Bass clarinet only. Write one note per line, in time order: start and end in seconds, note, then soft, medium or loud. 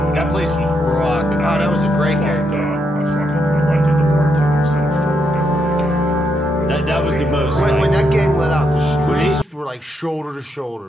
0.00 0.14 E3 medium
0.15 1.22 E3 medium
1.20 2.79 G3 medium
3.35 4.41 E3 medium
4.39 4.91 D3 medium
4.89 7.00 F3 medium
7.53 8.34 C3 medium
8.33 8.58 D3 medium
8.59 9.41 D3 medium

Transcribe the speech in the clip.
and that place was rocking. Oh, that was a great game. Up. I fucking elected the bartender instead of fucking going to that game. That- that was the most, gross. When, when that game let out, the When he- streets were like shoulder to shoulder,